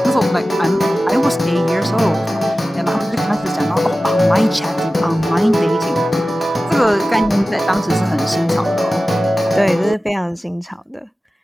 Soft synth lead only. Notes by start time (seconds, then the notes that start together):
Already playing: C#5
0.21 B4
0.36 A4
0.49 G4
0.95 A4
1.09 B4
3.76 B4
3.91 D5
4.05 C#5
4.64 C#5
4.94 B4
5.09 A4
5.22 G#4
5.69 A4
5.81 B4
8.49 B4
8.65 D5
8.78 C#5
9.69 B4
9.84 A4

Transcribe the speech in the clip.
那时候 like I'm I was eight years old，然后他们就开始讲到哦，online chatting, online dating，这个概念在当时是很新潮的哦。对，这是非常新潮的。